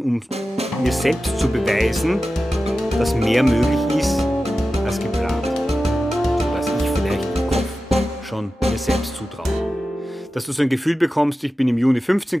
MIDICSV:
0, 0, Header, 1, 4, 480
1, 0, Start_track
1, 0, Key_signature, -1, "major"
1, 0, Tempo, 554017
1, 749, Time_signature, 4, 2, 24, 8
1, 10536, End_track
2, 0, Start_track
2, 0, Title_t, "Nylon-string guitar"
2, 0, Program_c, 0, 24
2, 746, Note_on_c, 0, 53, 61
2, 747, Note_on_c, 0, 57, 45
2, 749, Note_on_c, 0, 64, 52
2, 754, Note_on_c, 0, 67, 53
2, 971, Note_off_c, 0, 57, 0
2, 974, Note_off_c, 0, 64, 0
2, 975, Note_off_c, 0, 67, 0
2, 1088, Note_on_c, 0, 57, 53
2, 1093, Note_on_c, 0, 64, 58
2, 1097, Note_on_c, 0, 67, 56
2, 1202, Note_off_c, 0, 53, 0
2, 1218, Note_on_c, 0, 48, 57
2, 1299, Note_off_c, 0, 57, 0
2, 1302, Note_off_c, 0, 64, 0
2, 1304, Note_off_c, 0, 67, 0
2, 1350, Note_on_c, 0, 57, 52
2, 1354, Note_on_c, 0, 64, 47
2, 1356, Note_on_c, 0, 67, 60
2, 1550, Note_off_c, 0, 57, 0
2, 1551, Note_off_c, 0, 64, 0
2, 1553, Note_off_c, 0, 67, 0
2, 1568, Note_on_c, 0, 57, 52
2, 1573, Note_on_c, 0, 64, 48
2, 1575, Note_on_c, 0, 67, 55
2, 1659, Note_off_c, 0, 57, 0
2, 1661, Note_off_c, 0, 64, 0
2, 1662, Note_off_c, 0, 67, 0
2, 1678, Note_off_c, 0, 48, 0
2, 1706, Note_on_c, 0, 57, 50
2, 1711, Note_on_c, 0, 67, 51
2, 1712, Note_on_c, 0, 64, 56
2, 1932, Note_off_c, 0, 57, 0
2, 1933, Note_off_c, 0, 64, 0
2, 1934, Note_off_c, 0, 67, 0
2, 2046, Note_on_c, 0, 57, 50
2, 2051, Note_on_c, 0, 64, 49
2, 2056, Note_on_c, 0, 67, 56
2, 2186, Note_on_c, 0, 48, 56
2, 2257, Note_off_c, 0, 57, 0
2, 2260, Note_off_c, 0, 64, 0
2, 2262, Note_off_c, 0, 67, 0
2, 2310, Note_on_c, 0, 57, 52
2, 2314, Note_on_c, 0, 64, 52
2, 2319, Note_on_c, 0, 67, 61
2, 2509, Note_off_c, 0, 57, 0
2, 2512, Note_off_c, 0, 64, 0
2, 2513, Note_off_c, 0, 67, 0
2, 2527, Note_on_c, 0, 58, 57
2, 2531, Note_on_c, 0, 62, 53
2, 2535, Note_on_c, 0, 67, 58
2, 2642, Note_off_c, 0, 48, 0
2, 2657, Note_on_c, 0, 52, 60
2, 2774, Note_off_c, 0, 58, 0
2, 2777, Note_off_c, 0, 62, 0
2, 2779, Note_off_c, 0, 67, 0
2, 2783, Note_on_c, 0, 58, 59
2, 2789, Note_on_c, 0, 62, 60
2, 2790, Note_on_c, 0, 67, 61
2, 3107, Note_off_c, 0, 58, 0
2, 3108, Note_off_c, 0, 62, 0
2, 3109, Note_off_c, 0, 67, 0
2, 3117, Note_off_c, 0, 52, 0
2, 3139, Note_on_c, 0, 52, 67
2, 3140, Note_on_c, 0, 58, 48
2, 3145, Note_on_c, 0, 62, 53
2, 3149, Note_on_c, 0, 67, 50
2, 3463, Note_off_c, 0, 58, 0
2, 3467, Note_off_c, 0, 62, 0
2, 3469, Note_off_c, 0, 67, 0
2, 3488, Note_on_c, 0, 55, 54
2, 3491, Note_on_c, 0, 61, 52
2, 3494, Note_on_c, 0, 65, 56
2, 3599, Note_off_c, 0, 52, 0
2, 3622, Note_on_c, 0, 45, 67
2, 3818, Note_off_c, 0, 55, 0
2, 3820, Note_off_c, 0, 61, 0
2, 3821, Note_off_c, 0, 65, 0
2, 3858, Note_on_c, 0, 55, 46
2, 3862, Note_on_c, 0, 61, 53
2, 3864, Note_on_c, 0, 65, 58
2, 4080, Note_off_c, 0, 45, 0
2, 4102, Note_on_c, 0, 45, 59
2, 4183, Note_off_c, 0, 55, 0
2, 4185, Note_off_c, 0, 61, 0
2, 4186, Note_off_c, 0, 65, 0
2, 4228, Note_on_c, 0, 55, 58
2, 4233, Note_on_c, 0, 61, 53
2, 4237, Note_on_c, 0, 65, 66
2, 4560, Note_off_c, 0, 45, 0
2, 4568, Note_off_c, 0, 55, 0
2, 4570, Note_off_c, 0, 61, 0
2, 4572, Note_off_c, 0, 65, 0
2, 4587, Note_on_c, 0, 50, 66
2, 4588, Note_on_c, 0, 57, 48
2, 4591, Note_on_c, 0, 60, 51
2, 4595, Note_on_c, 0, 65, 59
2, 4668, Note_off_c, 0, 57, 0
2, 4670, Note_off_c, 0, 60, 0
2, 4672, Note_off_c, 0, 65, 0
2, 4717, Note_on_c, 0, 57, 56
2, 4721, Note_on_c, 0, 60, 63
2, 4722, Note_on_c, 0, 65, 66
2, 5033, Note_off_c, 0, 57, 0
2, 5034, Note_off_c, 0, 60, 0
2, 5036, Note_off_c, 0, 65, 0
2, 5043, Note_off_c, 0, 50, 0
2, 5073, Note_on_c, 0, 45, 62
2, 5074, Note_on_c, 0, 57, 46
2, 5081, Note_on_c, 0, 60, 45
2, 5081, Note_on_c, 0, 65, 53
2, 5391, Note_off_c, 0, 57, 0
2, 5393, Note_off_c, 0, 60, 0
2, 5395, Note_off_c, 0, 65, 0
2, 5420, Note_on_c, 0, 57, 58
2, 5422, Note_on_c, 0, 60, 47
2, 5426, Note_on_c, 0, 65, 66
2, 5505, Note_off_c, 0, 57, 0
2, 5505, Note_off_c, 0, 60, 0
2, 5508, Note_off_c, 0, 65, 0
2, 5527, Note_off_c, 0, 45, 0
2, 5550, Note_on_c, 0, 50, 63
2, 5553, Note_on_c, 0, 57, 47
2, 5556, Note_on_c, 0, 60, 56
2, 5564, Note_on_c, 0, 65, 63
2, 5690, Note_off_c, 0, 57, 0
2, 5693, Note_off_c, 0, 60, 0
2, 5695, Note_off_c, 0, 65, 0
2, 5776, Note_on_c, 0, 57, 47
2, 5781, Note_on_c, 0, 60, 52
2, 5784, Note_on_c, 0, 65, 53
2, 6005, Note_off_c, 0, 50, 0
2, 6007, Note_off_c, 0, 57, 0
2, 6008, Note_off_c, 0, 60, 0
2, 6010, Note_off_c, 0, 65, 0
2, 6023, Note_on_c, 0, 45, 57
2, 6151, Note_on_c, 0, 57, 54
2, 6155, Note_on_c, 0, 60, 55
2, 6159, Note_on_c, 0, 65, 61
2, 6481, Note_off_c, 0, 45, 0
2, 6490, Note_off_c, 0, 57, 0
2, 6492, Note_off_c, 0, 60, 0
2, 6494, Note_off_c, 0, 65, 0
2, 6507, Note_on_c, 0, 55, 74
2, 6511, Note_on_c, 0, 58, 85
2, 6514, Note_on_c, 0, 60, 75
2, 6585, Note_off_c, 0, 55, 0
2, 6585, Note_off_c, 0, 58, 0
2, 6585, Note_off_c, 0, 60, 0
2, 6854, Note_on_c, 0, 55, 80
2, 6854, Note_on_c, 0, 58, 92
2, 6854, Note_on_c, 0, 60, 89
2, 6935, Note_off_c, 0, 60, 0
2, 6936, Note_off_c, 0, 58, 0
2, 6937, Note_off_c, 0, 55, 0
2, 7467, Note_on_c, 0, 55, 87
2, 7469, Note_on_c, 0, 58, 91
2, 7470, Note_on_c, 0, 60, 79
2, 7544, Note_off_c, 0, 55, 0
2, 7545, Note_off_c, 0, 58, 0
2, 7545, Note_off_c, 0, 60, 0
2, 7700, Note_on_c, 0, 55, 77
2, 7705, Note_on_c, 0, 58, 75
2, 7708, Note_on_c, 0, 60, 82
2, 7781, Note_off_c, 0, 55, 0
2, 7781, Note_off_c, 0, 60, 0
2, 7782, Note_off_c, 0, 58, 0
2, 8185, Note_on_c, 0, 53, 61
2, 8193, Note_on_c, 0, 57, 59
2, 8200, Note_on_c, 0, 64, 59
2, 8205, Note_on_c, 0, 67, 59
2, 8870, Note_off_c, 0, 53, 0
2, 8870, Note_off_c, 0, 57, 0
2, 8870, Note_off_c, 0, 64, 0
2, 8870, Note_off_c, 0, 67, 0
2, 10536, End_track
3, 0, Start_track
3, 0, Title_t, "Trombone"
3, 0, Program_c, 1, 57
3, 268, Note_on_c, 1, 55, 71
3, 491, Note_off_c, 1, 55, 0
3, 517, Note_on_c, 1, 57, 63
3, 569, Note_off_c, 1, 57, 0
3, 637, Note_on_c, 1, 60, 73
3, 856, Note_off_c, 1, 60, 0
3, 883, Note_on_c, 1, 58, 67
3, 987, Note_off_c, 1, 58, 0
3, 1105, Note_on_c, 1, 57, 68
3, 1372, Note_on_c, 1, 55, 67
3, 1385, Note_off_c, 1, 57, 0
3, 1579, Note_off_c, 1, 55, 0
3, 1584, Note_on_c, 1, 53, 69
3, 1697, Note_off_c, 1, 53, 0
3, 1718, Note_on_c, 1, 52, 70
3, 2192, Note_on_c, 1, 55, 74
3, 2205, Note_off_c, 1, 52, 0
3, 2415, Note_on_c, 1, 57, 73
3, 2428, Note_off_c, 1, 55, 0
3, 2521, Note_off_c, 1, 57, 0
3, 2526, Note_on_c, 1, 58, 79
3, 2791, Note_on_c, 1, 60, 76
3, 2804, Note_off_c, 1, 58, 0
3, 2901, Note_on_c, 1, 62, 86
3, 2914, Note_off_c, 1, 60, 0
3, 3377, Note_on_c, 1, 61, 89
3, 3390, Note_off_c, 1, 62, 0
3, 3855, Note_on_c, 1, 57, 81
3, 3868, Note_off_c, 1, 61, 0
3, 4100, Note_off_c, 1, 57, 0
3, 4108, Note_on_c, 1, 55, 78
3, 4338, Note_on_c, 1, 57, 77
3, 4351, Note_off_c, 1, 55, 0
3, 4450, Note_on_c, 1, 58, 82
3, 4463, Note_off_c, 1, 57, 0
3, 4698, Note_off_c, 1, 58, 0
3, 4706, Note_on_c, 1, 60, 75
3, 4931, Note_on_c, 1, 62, 82
3, 4944, Note_off_c, 1, 60, 0
3, 5306, Note_on_c, 1, 65, 92
3, 5319, Note_off_c, 1, 62, 0
3, 5556, Note_on_c, 1, 62, 88
3, 5569, Note_off_c, 1, 65, 0
3, 6034, Note_on_c, 1, 55, 76
3, 6047, Note_off_c, 1, 62, 0
3, 6270, Note_off_c, 1, 55, 0
3, 6380, Note_on_c, 1, 60, 77
3, 6495, Note_off_c, 1, 60, 0
3, 6510, Note_on_c, 1, 60, 78
3, 6567, Note_off_c, 1, 60, 0
3, 6854, Note_on_c, 1, 60, 86
3, 6916, Note_off_c, 1, 60, 0
3, 7462, Note_on_c, 1, 60, 75
3, 7521, Note_off_c, 1, 60, 0
3, 7698, Note_on_c, 1, 60, 86
3, 7759, Note_off_c, 1, 60, 0
3, 8189, Note_on_c, 1, 57, 69
3, 8412, Note_off_c, 1, 57, 0
3, 10536, End_track
4, 0, Start_track
4, 0, Title_t, "Drums"
4, 266, Note_on_c, 9, 38, 43
4, 353, Note_off_c, 9, 38, 0
4, 502, Note_on_c, 9, 38, 60
4, 588, Note_off_c, 9, 38, 0
4, 622, Note_on_c, 9, 45, 59
4, 709, Note_off_c, 9, 45, 0
4, 743, Note_on_c, 9, 36, 58
4, 743, Note_on_c, 9, 51, 44
4, 829, Note_off_c, 9, 36, 0
4, 830, Note_off_c, 9, 51, 0
4, 866, Note_on_c, 9, 37, 57
4, 953, Note_off_c, 9, 37, 0
4, 972, Note_on_c, 9, 51, 41
4, 1059, Note_off_c, 9, 51, 0
4, 1084, Note_on_c, 9, 37, 55
4, 1084, Note_on_c, 9, 51, 43
4, 1086, Note_on_c, 9, 36, 57
4, 1170, Note_off_c, 9, 37, 0
4, 1170, Note_off_c, 9, 51, 0
4, 1173, Note_off_c, 9, 36, 0
4, 1220, Note_on_c, 9, 37, 59
4, 1220, Note_on_c, 9, 51, 40
4, 1221, Note_on_c, 9, 36, 73
4, 1307, Note_off_c, 9, 36, 0
4, 1307, Note_off_c, 9, 37, 0
4, 1307, Note_off_c, 9, 51, 0
4, 1450, Note_on_c, 9, 37, 62
4, 1450, Note_on_c, 9, 51, 44
4, 1536, Note_off_c, 9, 37, 0
4, 1536, Note_off_c, 9, 51, 0
4, 1562, Note_on_c, 9, 51, 45
4, 1565, Note_on_c, 9, 36, 61
4, 1649, Note_off_c, 9, 51, 0
4, 1652, Note_off_c, 9, 36, 0
4, 1695, Note_on_c, 9, 37, 58
4, 1695, Note_on_c, 9, 51, 43
4, 1700, Note_on_c, 9, 36, 57
4, 1782, Note_off_c, 9, 37, 0
4, 1782, Note_off_c, 9, 51, 0
4, 1786, Note_off_c, 9, 36, 0
4, 1930, Note_on_c, 9, 37, 57
4, 1930, Note_on_c, 9, 51, 44
4, 2016, Note_off_c, 9, 37, 0
4, 2016, Note_off_c, 9, 51, 0
4, 2042, Note_on_c, 9, 51, 46
4, 2045, Note_on_c, 9, 36, 61
4, 2128, Note_off_c, 9, 51, 0
4, 2132, Note_off_c, 9, 36, 0
4, 2179, Note_on_c, 9, 37, 59
4, 2179, Note_on_c, 9, 51, 41
4, 2182, Note_on_c, 9, 36, 77
4, 2266, Note_off_c, 9, 37, 0
4, 2266, Note_off_c, 9, 51, 0
4, 2268, Note_off_c, 9, 36, 0
4, 2304, Note_on_c, 9, 37, 57
4, 2390, Note_off_c, 9, 37, 0
4, 2410, Note_on_c, 9, 51, 46
4, 2497, Note_off_c, 9, 51, 0
4, 2523, Note_on_c, 9, 37, 56
4, 2523, Note_on_c, 9, 51, 44
4, 2526, Note_on_c, 9, 36, 57
4, 2609, Note_off_c, 9, 37, 0
4, 2609, Note_off_c, 9, 51, 0
4, 2613, Note_off_c, 9, 36, 0
4, 2661, Note_on_c, 9, 51, 44
4, 2663, Note_on_c, 9, 36, 61
4, 2748, Note_off_c, 9, 51, 0
4, 2749, Note_off_c, 9, 36, 0
4, 2786, Note_on_c, 9, 37, 64
4, 2873, Note_off_c, 9, 37, 0
4, 2893, Note_on_c, 9, 51, 45
4, 2980, Note_off_c, 9, 51, 0
4, 3006, Note_on_c, 9, 37, 60
4, 3006, Note_on_c, 9, 51, 44
4, 3008, Note_on_c, 9, 36, 59
4, 3093, Note_off_c, 9, 37, 0
4, 3093, Note_off_c, 9, 51, 0
4, 3095, Note_off_c, 9, 36, 0
4, 3142, Note_on_c, 9, 37, 58
4, 3142, Note_on_c, 9, 51, 42
4, 3144, Note_on_c, 9, 36, 74
4, 3229, Note_off_c, 9, 37, 0
4, 3229, Note_off_c, 9, 51, 0
4, 3231, Note_off_c, 9, 36, 0
4, 3377, Note_on_c, 9, 37, 54
4, 3377, Note_on_c, 9, 51, 42
4, 3464, Note_off_c, 9, 37, 0
4, 3464, Note_off_c, 9, 51, 0
4, 3491, Note_on_c, 9, 36, 60
4, 3491, Note_on_c, 9, 51, 41
4, 3577, Note_off_c, 9, 36, 0
4, 3577, Note_off_c, 9, 51, 0
4, 3626, Note_on_c, 9, 36, 59
4, 3628, Note_on_c, 9, 37, 58
4, 3628, Note_on_c, 9, 51, 39
4, 3713, Note_off_c, 9, 36, 0
4, 3715, Note_off_c, 9, 37, 0
4, 3715, Note_off_c, 9, 51, 0
4, 3857, Note_on_c, 9, 37, 62
4, 3857, Note_on_c, 9, 51, 37
4, 3944, Note_off_c, 9, 37, 0
4, 3944, Note_off_c, 9, 51, 0
4, 3968, Note_on_c, 9, 51, 43
4, 3970, Note_on_c, 9, 36, 64
4, 4055, Note_off_c, 9, 51, 0
4, 4056, Note_off_c, 9, 36, 0
4, 4105, Note_on_c, 9, 37, 58
4, 4105, Note_on_c, 9, 51, 44
4, 4106, Note_on_c, 9, 36, 72
4, 4192, Note_off_c, 9, 37, 0
4, 4192, Note_off_c, 9, 51, 0
4, 4193, Note_off_c, 9, 36, 0
4, 4232, Note_on_c, 9, 37, 58
4, 4318, Note_off_c, 9, 37, 0
4, 4338, Note_on_c, 9, 51, 39
4, 4424, Note_off_c, 9, 51, 0
4, 4450, Note_on_c, 9, 37, 58
4, 4450, Note_on_c, 9, 51, 37
4, 4451, Note_on_c, 9, 36, 62
4, 4537, Note_off_c, 9, 37, 0
4, 4537, Note_off_c, 9, 51, 0
4, 4538, Note_off_c, 9, 36, 0
4, 4584, Note_on_c, 9, 51, 42
4, 4586, Note_on_c, 9, 36, 62
4, 4671, Note_off_c, 9, 51, 0
4, 4673, Note_off_c, 9, 36, 0
4, 4709, Note_on_c, 9, 37, 65
4, 4796, Note_off_c, 9, 37, 0
4, 4817, Note_on_c, 9, 51, 45
4, 4904, Note_off_c, 9, 51, 0
4, 4928, Note_on_c, 9, 37, 59
4, 4928, Note_on_c, 9, 51, 43
4, 4931, Note_on_c, 9, 36, 64
4, 5015, Note_off_c, 9, 37, 0
4, 5015, Note_off_c, 9, 51, 0
4, 5017, Note_off_c, 9, 36, 0
4, 5066, Note_on_c, 9, 37, 56
4, 5066, Note_on_c, 9, 51, 44
4, 5067, Note_on_c, 9, 36, 76
4, 5153, Note_off_c, 9, 36, 0
4, 5153, Note_off_c, 9, 37, 0
4, 5153, Note_off_c, 9, 51, 0
4, 5297, Note_on_c, 9, 37, 60
4, 5297, Note_on_c, 9, 51, 48
4, 5383, Note_off_c, 9, 37, 0
4, 5383, Note_off_c, 9, 51, 0
4, 5408, Note_on_c, 9, 51, 46
4, 5411, Note_on_c, 9, 36, 63
4, 5495, Note_off_c, 9, 51, 0
4, 5497, Note_off_c, 9, 36, 0
4, 5544, Note_on_c, 9, 37, 61
4, 5544, Note_on_c, 9, 51, 45
4, 5546, Note_on_c, 9, 36, 60
4, 5630, Note_off_c, 9, 37, 0
4, 5630, Note_off_c, 9, 51, 0
4, 5633, Note_off_c, 9, 36, 0
4, 5776, Note_on_c, 9, 37, 64
4, 5776, Note_on_c, 9, 51, 45
4, 5862, Note_off_c, 9, 37, 0
4, 5862, Note_off_c, 9, 51, 0
4, 5887, Note_on_c, 9, 51, 49
4, 5890, Note_on_c, 9, 36, 60
4, 5974, Note_off_c, 9, 51, 0
4, 5977, Note_off_c, 9, 36, 0
4, 6024, Note_on_c, 9, 37, 58
4, 6024, Note_on_c, 9, 51, 44
4, 6027, Note_on_c, 9, 36, 75
4, 6111, Note_off_c, 9, 37, 0
4, 6111, Note_off_c, 9, 51, 0
4, 6113, Note_off_c, 9, 36, 0
4, 6150, Note_on_c, 9, 37, 57
4, 6237, Note_off_c, 9, 37, 0
4, 6259, Note_on_c, 9, 51, 46
4, 6346, Note_off_c, 9, 51, 0
4, 6373, Note_on_c, 9, 36, 59
4, 6373, Note_on_c, 9, 37, 62
4, 6373, Note_on_c, 9, 51, 42
4, 6460, Note_off_c, 9, 36, 0
4, 6460, Note_off_c, 9, 37, 0
4, 6460, Note_off_c, 9, 51, 0
4, 6508, Note_on_c, 9, 36, 67
4, 6509, Note_on_c, 9, 38, 67
4, 6594, Note_off_c, 9, 36, 0
4, 6595, Note_off_c, 9, 38, 0
4, 6853, Note_on_c, 9, 36, 64
4, 6853, Note_on_c, 9, 38, 64
4, 6939, Note_off_c, 9, 36, 0
4, 6940, Note_off_c, 9, 38, 0
4, 7467, Note_on_c, 9, 38, 61
4, 7468, Note_on_c, 9, 36, 62
4, 7554, Note_off_c, 9, 38, 0
4, 7555, Note_off_c, 9, 36, 0
4, 7700, Note_on_c, 9, 36, 60
4, 7700, Note_on_c, 9, 38, 64
4, 7786, Note_off_c, 9, 38, 0
4, 7787, Note_off_c, 9, 36, 0
4, 8188, Note_on_c, 9, 36, 72
4, 8188, Note_on_c, 9, 49, 62
4, 8275, Note_off_c, 9, 36, 0
4, 8275, Note_off_c, 9, 49, 0
4, 10536, End_track
0, 0, End_of_file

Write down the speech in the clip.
um mir selbst zu beweisen, dass mehr möglich ist als geplant. Oder als ich vielleicht im Kopf schon mir selbst zutraue. Dass du so ein Gefühl bekommst, ich bin im Juni 15